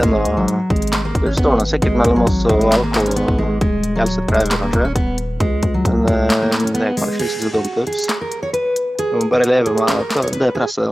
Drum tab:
CC |------------------------------------------------------------------------------------------------|------------------------------------------------------------------------------------------------|------------------------------------------------------------------------------------------------|------------------------------------------------------------------------------------------------|
HH |x-----------x-----------x-----------x--x--x--x--x-----------x-----------x-----------x-----------|x-----------x-----------x-----------x-----x-----x-----------x--x--x--x--x-----------------------|x-----------x-----------x-----------x--x--x--x--x-----------x-----------x-----------x-----------|x-----------x-----------x-----------x-----------x-----------x---x---x---x-----------o-----------|
CP |------------------------------------------------x-----------------------------------------------|------------------------------------------------x-----------x-----------------------------------|------------------------------------------------x-----------------------------------------------|------------------------------------------------x-----------x-----------------------------------|
SD |------------------------------------------------o-----------------------------------------------|------------------------------------------------o-----------o-----------------------------------|------------------------------------------------o-----------------------------------------------|------------------------------------------------o-----------o-----------------------------------|
BD |o-----------------------------------o-----------------------o-----------o-----------------------|o-----------o-----------o-----------o-----------------------------------------o-----------------|o-----------------------------------o-----------------------o-----------o-----------------------|o-----------o-----------o-----------o-----------------------------------------------------------|

CC |x-----------------------------------------------------------------------------------------------|------------------------------------------------------------------------------------------------|
HH |x-----------x-----------x-----------x--x--x--x--x-----------x-----------x-----------x-----------|x-----------x-----------x-----------x-----x-----x-----------x--x--x--x--x-----------------------|
CP |------------------------------------------------x-----------------------------------------------|------------------------------------------------x-----------x-----------------------------------|
SD |------------------------------------------------o-----------------------------------------------|------------------------------------------------o-----------o-----------------------------------|
BD |------------------------------------------------------------------------------------------------|------------------------------------------------------------------------------------------------|